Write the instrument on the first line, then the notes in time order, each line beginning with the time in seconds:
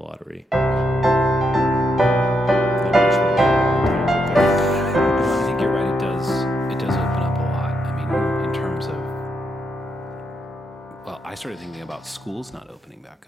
grand piano
0.52 C1 C2 G4 C5 E5
1.03 G3 C4 E4 C5 E5 A5
1.41 G5
1.54 G3 C4 E4 A5
1.98 B1 B2 B4 D5 G5
2.47 G3 D4 F4 B4 D5 G5
2.93 G3 D4 F4 B4 D5 F5
3.37 C1 C2 G3 C4 E4 C5 E5 G5
3.83 F1 F2 A3 D4 F4
4.08 F5
4.35 G1 G2 G3 B3 F4 G4 B4 D5
4.95 C2 C3 E4 G4 C5
5.60 G3 C4 E4
6.27 G3 C4 E4
6.88 C2 G2
8.09 E4 G4 C5